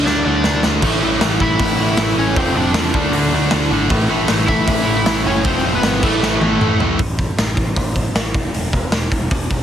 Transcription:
0.06 D2 D3 A3 D4 D5, snare
0.25 D2 D3 A3 D4 D5
0.44 D2 D3 A3 D4, snare
0.63 D2 D3 A3 D4, snare
0.82 A1 A2 E3 A3, kick, open hi-hat, crash
1.02 A1 A2 E3 A3
1.21 A1 A2 E3 A3, snare, open hi-hat
1.40 A1 A2 E3 A3 E4 E5, kick
1.59 A1 A2 E3 A3, kick, open hi-hat
1.78 A1 A2 E3 A3
1.97 A1 A2 E3 A3, snare, open hi-hat
2.16 A1 A2 E3 A3 C#4 C#5
2.36 F1 F2 C3 F3 C4 C5, kick, open hi-hat
2.55 F1 F2 C3 F3 D4 D5
2.74 E2 F2 C3 F3, snare, open hi-hat
2.94 D2 D3 A3 D4, kick
3.12 D2 D3 A3 D4, open hi-hat
3.32 D2 D3 A3 D4
3.51 D2 D3 A3 D4, snare, open hi-hat
3.70 G#1 D3 A3 D4
3.90 A1 A2 E3 A3, kick, open hi-hat
4.09 A1 A2 E3 A3
4.28 A1 A2 E3 A3, snare, open hi-hat
4.47 A1 A2 E3 A3 E4 E5, kick
4.66 A1 A2 E3 A3, kick, open hi-hat
4.86 A1 A2 E3 A3
5.05 A1 A2 E3 A3, snare, open hi-hat
5.25 F#1 A2 E3 A3 C#4 C#5
5.44 F1 F2 C3 F3 C4 C5, kick, open hi-hat
5.63 F1 F2 C3 F3
5.75 B3 B4
5.81 G#1 F2 C3 F3, snare, open hi-hat
6.03 A1 A2 E3 A3 A4, kick, crash
6.21 A1 A2 E3 A3, snare
6.41 A1 A2 E3 A3, high tom
6.60 A1 A2 E3 A3, mid tom
6.80 A1 A2 E3 A3, floor tom
6.99 A1, kick, open hi-hat
7.19 kick, open hi-hat
7.37 A1, snare, open hi-hat
7.57 A1, kick, open hi-hat
7.76 A1, kick, open hi-hat
7.96 kick, open hi-hat
8.15 A1, snare, open hi-hat
8.34 E1, kick, open hi-hat
8.54 E1, open hi-hat
8.73 E1, kick, open hi-hat
8.92 E1, snare, open hi-hat
9.12 E1, kick, open hi-hat
9.31 E1, kick, open hi-hat
9.51 E1, kick, open hi-hat

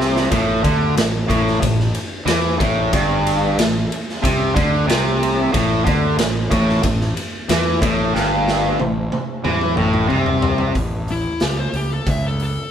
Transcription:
Already playing: C2 C3
0.01 snare
0.16 snare
0.31 A1 A2, kick, ride
0.64 D2 D3, kick, ride
0.96 A1 A2, snare, ride
1.28 A1 A2, kick, ride
1.47 snare
1.61 A1 A2, kick, ride
1.80 snare
1.95 ride
2.26 E2 E3, snare, ride
2.59 A1 A2, kick, ride
2.93 G1 G2, kick, ride
3.27 ride
3.58 A1 A2, snare, ride
3.92 ride
4.09 snare
4.22 C2 C3, kick, ride
4.55 D2 D3, kick, ride
4.87 C2 C3, snare, ride
5.23 ride
5.52 A1 A2, kick, ride
5.85 D2 D3, kick, ride
6.18 A1 A2, snare, ride
6.51 A1 A2, kick, ride
6.69 snare
6.83 A1 A2, kick, ride
7.01 snare
7.17 ride
7.49 E2 E3, snare, ride
7.81 A1 A2, kick, ride
8.14 G1 G2, snare
8.48 snare
8.80 A1 A2, high tom
9.12 high tom
9.44 E2 E3, mid tom
9.61 mid tom
9.77 A1 A2, mid tom
9.93 mid tom
10.08 C2 C3, mid tom
10.26 floor tom
10.42 floor tom
10.58 floor tom
10.75 A1, kick, open hi-hat
11.08 E4, open hi-hat
11.40 C#2 G4, snare, open hi-hat
11.59 C5
11.73 C#2 G4, open hi-hat
11.94 A4
12.07 C#2 E5, kick, open hi-hat
12.27 A4
12.40 A4, open hi-hat

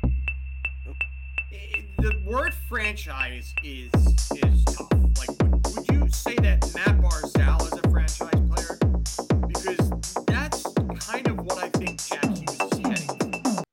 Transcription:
0.04 C2
0.28 claves
0.65 claves
1.01 claves
1.38 claves
1.74 claves
1.99 C2
2.11 claves
2.47 claves
2.84 claves
3.21 claves
3.58 claves
3.94 kick
4.06 D2
4.18 open hi-hat
4.31 D2
4.43 kick
4.67 D2, open hi-hat
4.80 D1
4.91 kick
5.04 D1
5.16 open hi-hat
5.28 D2
5.40 kick
5.53 D2
5.64 D2, open hi-hat
5.77 D2
5.89 kick
6.02 D2
6.13 open hi-hat
6.26 D2
6.38 kick
6.62 D2, open hi-hat
6.75 D1
6.86 kick
6.99 D1
7.11 open hi-hat
7.23 D2
7.35 kick
7.48 D2
7.59 D2, open hi-hat
7.72 D2
7.84 kick
7.97 B1
8.08 open hi-hat
8.21 B1
8.33 kick
8.57 B1, open hi-hat
8.70 F#1
8.82 kick
8.94 F#1
9.06 open hi-hat
9.19 B1
9.30 kick
9.43 B1
9.55 B1, open hi-hat
9.67 B1
9.79 kick
9.92 B1
10.03 open hi-hat
10.16 B1
10.28 kick
10.52 B1, open hi-hat
10.65 F#1
10.77 kick
10.89 A1
11.01 open hi-hat
11.14 B1
11.25 kick
11.38 A1
11.50 B1, open hi-hat
11.62 B1
11.74 kick, closed hi-hat
11.87 G1, closed hi-hat, claves
11.99 open hi-hat
12.11 G1, closed hi-hat
12.23 kick, closed hi-hat, mid tom, claves
12.36 closed hi-hat
12.47 G1, open hi-hat
12.60 G2, closed hi-hat, claves
12.72 kick, closed hi-hat
12.84 G2, closed hi-hat, mid tom
12.96 open hi-hat, claves
13.09 G1, closed hi-hat
13.21 kick, closed hi-hat
13.33 G1, closed hi-hat, claves
13.45 G1, mid tom, open hi-hat
13.58 G1, closed hi-hat

